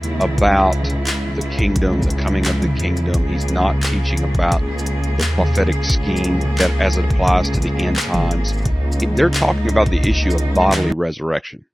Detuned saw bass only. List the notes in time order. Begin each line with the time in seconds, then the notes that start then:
Already playing: D#2
0.21 C#2
0.38 C#2
1.42 C#2
2.45 C#2
2.79 E2
3.14 C#2
4.17 C#2
5.21 D#2
5.72 C#2
5.90 C#2
6.93 C#2
8.14 G#1
8.66 C#2
9.69 C#2
10.72 D#2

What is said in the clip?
about the kingdom, the coming of the kingdom. He's not teaching about the prophetic scheme that as it applies to the end times. They're talking about the issue of bodily resurrection.